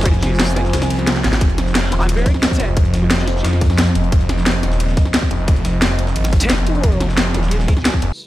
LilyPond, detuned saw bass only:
\new Staff \with { instrumentName = "Detuned saw bass" } { \clef bass \time 4/4 \key f \minor \tempo 4 = 177 f,,2 c,4. aes,,8 | f,,4. ees,,4 r4 f,,8~ | f,,2 f,4. f,,8 | f,,4. ees,,4 r4 f,,8~ |
f,,2 aes,,4 f,,4 | f,,4. ees,,4 r4 f,,8 | }